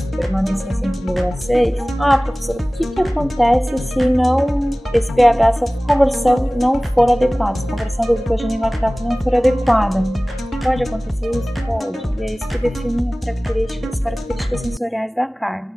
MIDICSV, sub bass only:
0, 0, Header, 1, 2, 480
1, 0, Start_track
1, 0, Tempo, 472441
1, 713, Time_signature, 4, 2, 24, 8
1, 15006, End_track
2, 0, Start_track
2, 0, Title_t, "Sub bass"
2, 0, Program_c, 0, 38
2, 0, Note_on_c, 0, 34, 96
2, 292, Note_off_c, 0, 34, 0
2, 372, Note_on_c, 0, 27, 85
2, 654, Note_off_c, 0, 27, 0
2, 713, Note_on_c, 0, 27, 100
2, 1011, Note_off_c, 0, 27, 0
2, 1091, Note_on_c, 0, 27, 90
2, 1374, Note_off_c, 0, 27, 0
2, 1433, Note_on_c, 0, 27, 100
2, 1731, Note_off_c, 0, 27, 0
2, 1914, Note_on_c, 0, 34, 97
2, 2212, Note_off_c, 0, 34, 0
2, 2291, Note_on_c, 0, 27, 83
2, 2574, Note_off_c, 0, 27, 0
2, 2633, Note_on_c, 0, 27, 98
2, 2931, Note_off_c, 0, 27, 0
2, 3012, Note_on_c, 0, 27, 89
2, 3294, Note_off_c, 0, 27, 0
2, 3354, Note_on_c, 0, 27, 97
2, 3651, Note_off_c, 0, 27, 0
2, 3833, Note_on_c, 0, 27, 89
2, 4131, Note_off_c, 0, 27, 0
2, 4211, Note_on_c, 0, 39, 93
2, 4494, Note_off_c, 0, 39, 0
2, 4553, Note_on_c, 0, 27, 95
2, 4851, Note_off_c, 0, 27, 0
2, 4931, Note_on_c, 0, 27, 90
2, 5214, Note_off_c, 0, 27, 0
2, 5273, Note_on_c, 0, 27, 98
2, 5571, Note_off_c, 0, 27, 0
2, 5753, Note_on_c, 0, 34, 101
2, 6051, Note_off_c, 0, 34, 0
2, 6131, Note_on_c, 0, 27, 87
2, 6414, Note_off_c, 0, 27, 0
2, 6473, Note_on_c, 0, 27, 96
2, 6771, Note_off_c, 0, 27, 0
2, 6851, Note_on_c, 0, 27, 90
2, 7134, Note_off_c, 0, 27, 0
2, 7193, Note_on_c, 0, 27, 98
2, 7491, Note_off_c, 0, 27, 0
2, 7673, Note_on_c, 0, 34, 103
2, 7971, Note_off_c, 0, 34, 0
2, 8051, Note_on_c, 0, 27, 85
2, 8334, Note_off_c, 0, 27, 0
2, 8393, Note_on_c, 0, 27, 98
2, 8691, Note_off_c, 0, 27, 0
2, 8771, Note_on_c, 0, 27, 96
2, 9054, Note_off_c, 0, 27, 0
2, 9113, Note_on_c, 0, 27, 100
2, 9411, Note_off_c, 0, 27, 0
2, 9593, Note_on_c, 0, 34, 100
2, 9891, Note_off_c, 0, 34, 0
2, 9971, Note_on_c, 0, 27, 86
2, 10254, Note_off_c, 0, 27, 0
2, 10313, Note_on_c, 0, 27, 100
2, 10611, Note_off_c, 0, 27, 0
2, 10691, Note_on_c, 0, 27, 96
2, 10974, Note_off_c, 0, 27, 0
2, 11033, Note_on_c, 0, 27, 96
2, 11331, Note_off_c, 0, 27, 0
2, 11514, Note_on_c, 0, 34, 98
2, 11811, Note_off_c, 0, 34, 0
2, 11891, Note_on_c, 0, 39, 84
2, 11956, Note_off_c, 0, 39, 0
2, 12233, Note_on_c, 0, 27, 99
2, 12531, Note_off_c, 0, 27, 0
2, 12611, Note_on_c, 0, 27, 90
2, 12894, Note_off_c, 0, 27, 0
2, 12954, Note_on_c, 0, 27, 101
2, 13251, Note_off_c, 0, 27, 0
2, 13433, Note_on_c, 0, 34, 101
2, 13731, Note_off_c, 0, 34, 0
2, 13812, Note_on_c, 0, 27, 86
2, 14094, Note_off_c, 0, 27, 0
2, 14154, Note_on_c, 0, 27, 96
2, 14451, Note_off_c, 0, 27, 0
2, 14531, Note_on_c, 0, 27, 92
2, 14814, Note_off_c, 0, 27, 0
2, 14873, Note_on_c, 0, 27, 97
2, 15006, Note_off_c, 0, 27, 0
2, 15006, End_track
0, 0, End_of_file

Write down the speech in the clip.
permaneça em 5,6. Ah, professor, o que, que acontece se não esse pH, essa conversão não for adequada, se a conversão do glicogênio em lactato não for adequada? Pode acontecer isso? Pode. E é isso que define característica, as características sensoriais da carne.